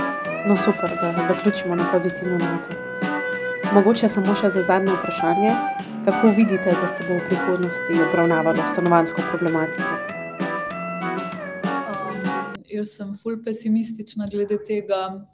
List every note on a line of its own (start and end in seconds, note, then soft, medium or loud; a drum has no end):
0.00 0.24 D5 medium
0.24 0.43 E2 medium
0.24 1.13 E5 loud
0.24 kick medium
0.55 0.70 B3 medium
0.55 0.71 E4 medium
0.55 0.71 G4 medium
0.55 snare medium
0.72 snare soft
0.86 1.23 E2 medium
0.86 kick medium
0.86 snare medium
1.01 snare medium
1.16 1.32 B3 medium
1.16 1.32 E4 medium
1.16 1.33 F#4 medium
1.16 1.31 F#5 medium
1.16 snare medium
1.32 1.48 E5 medium
1.32 snare medium
1.47 1.85 F#2 medium
1.47 1.74 C#5 loud
1.47 kick medium
1.72 1.79 E5 medium
1.77 1.94 A#3 medium
1.77 1.94 C#4 medium
1.77 1.94 F#4 medium
1.77 1.94 D5 medium
1.77 snare medium
1.93 2.23 C#5 medium
2.09 2.46 C#2 medium
2.09 kick medium
2.24 2.56 B4 medium
2.39 2.55 A#3 medium
2.39 2.55 C#4 medium
2.39 2.56 E4 medium
2.39 snare medium
2.54 2.71 A#4 medium
2.69 3.08 B1 medium
2.69 3.65 B4 loud
2.69 kick medium
3.01 3.17 B3 medium
3.01 3.17 D4 medium
3.01 3.18 F#4 medium
3.01 snare medium
3.32 3.70 B1 medium
3.32 kick medium
3.32 snare soft
3.63 3.79 B3 medium
3.63 3.79 D4 medium
3.63 3.80 E4 medium
3.63 3.81 D5 loud
3.63 snare medium
3.79 4.11 C#5 medium
3.94 4.31 E2 medium
3.94 kick medium
3.94 snare soft
4.10 4.43 B4 medium
4.25 4.40 B3 medium
4.25 4.41 E4 medium
4.25 4.41 G4 medium
4.25 snare medium
4.41 4.55 A#4 loud
4.56 4.93 B1 medium
4.56 4.73 B4 medium
4.56 kick medium
4.56 snare soft
4.72 5.02 C#5 medium
4.85 5.01 B3 medium
4.85 5.02 E4 medium
4.85 5.02 G4 medium
4.85 snare medium
5.03 5.17 E5 medium
5.18 5.55 G2 medium
5.18 5.80 G5 loud
5.18 kick medium
5.49 5.64 B3 medium
5.49 5.64 D4 medium
5.49 5.64 G4 medium
5.49 snare medium
5.79 6.16 D2 medium
5.79 kick medium
5.79 snare soft
6.09 6.25 B3 medium
6.09 6.25 D4 soft
6.09 6.25 G4 medium
6.09 6.27 F#5 medium
6.09 snare medium
6.25 6.44 E5 medium
6.25 snare medium
6.40 6.78 F#2 loud
6.40 6.73 C#5 loud
6.40 kick medium
6.70 6.86 A#3 medium
6.70 6.87 C#4 medium
6.70 6.87 F#4 medium
6.70 snare medium
6.74 6.90 D5 medium
6.89 7.21 C#5 medium
7.01 7.39 C#2 medium
7.01 kick medium
7.01 snare soft
7.17 7.52 B4 medium
7.17 snare soft
7.31 7.49 A#3 medium
7.31 7.49 C#4 medium
7.31 7.49 F#4 medium
7.31 snare medium
7.50 7.67 A#4 medium
7.63 8.00 B1 medium
7.63 8.57 B4 loud
7.63 kick medium
7.93 8.10 B3 medium
7.93 8.10 D4 medium
7.93 8.10 F#4 medium
7.93 snare medium
8.09 snare soft
8.24 8.62 D2 medium
8.24 kick medium
8.55 8.71 B3 medium
8.55 8.71 D4 medium
8.55 8.72 E4 medium
8.55 8.75 D5 medium
8.55 snare medium
8.73 9.03 C#5 medium
8.86 9.23 E2 medium
8.86 kick loud
9.02 9.35 B4 medium
9.17 9.33 B3 medium
9.17 9.33 E4 medium
9.17 9.34 G4 medium
9.17 snare medium
9.33 9.50 A#4 medium
9.47 9.84 B1 medium
9.47 9.78 B4 medium
9.47 kick medium
9.47 snare soft
9.78 9.94 B3 medium
9.78 9.94 E4 medium
9.78 9.94 G4 medium
9.78 9.93 C#5 medium
9.78 snare medium
9.92 10.10 D5 medium
10.09 10.46 E2 medium
10.09 10.32 E5 loud
10.09 kick medium
10.32 10.40 E5 soft
10.39 10.55 B3 medium
10.39 10.56 E4 medium
10.39 10.56 G4 medium
10.39 10.72 D5 medium
10.39 snare medium
10.55 snare soft
10.70 10.89 F2 medium
10.70 11.01 E5 medium
10.70 kick medium
11.00 11.15 E2 medium
11.00 11.16 B3 medium
11.00 11.17 E4 medium
11.00 11.17 F#4 medium
11.00 11.16 F#5 medium
11.00 snare soft
11.16 11.31 F#2 medium
11.16 11.34 E5 medium
11.16 snare medium
11.32 11.69 F#2 medium
11.32 11.62 C#5 medium
11.32 kick medium
11.62 11.78 A#3 medium
11.62 11.79 C#4 medium
11.62 11.79 F#4 medium
11.62 11.78 D5 medium
11.62 snare medium
11.77 12.10 C#5 medium
11.93 12.30 C#2 medium
11.93 kick medium
12.08 12.41 B4 medium
12.08 snare soft
12.24 12.39 A#3 medium
12.24 12.40 C#4 medium
12.24 12.40 F#4 medium
12.24 snare medium
12.40 12.54 A#4 medium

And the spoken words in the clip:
No, super, da zaključimo na pozitivno noto. Mogoče samo še za zadnje vprašanje, kako vidite, da se bo v prihodnosti obravnavalo stanovansko problematiko? Um, jaz sem fulj pesimistična glede tega.